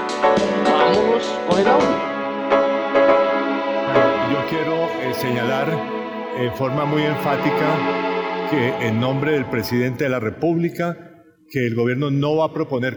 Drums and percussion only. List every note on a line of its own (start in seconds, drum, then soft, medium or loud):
0.09 closed hi-hat medium
0.37 kick medium
0.37 snare medium
0.37 closed hi-hat medium
0.65 closed hi-hat medium
0.94 kick medium
0.94 closed hi-hat medium
1.23 closed hi-hat medium
1.51 kick medium
1.51 snare medium
1.51 closed hi-hat medium
1.80 kick medium
1.80 closed hi-hat medium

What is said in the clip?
Vámonos con el audio. Bueno, yo quiero eh, señalar en forma muy enfática que en nombre del presidente de la República, que el gobierno no va a proponer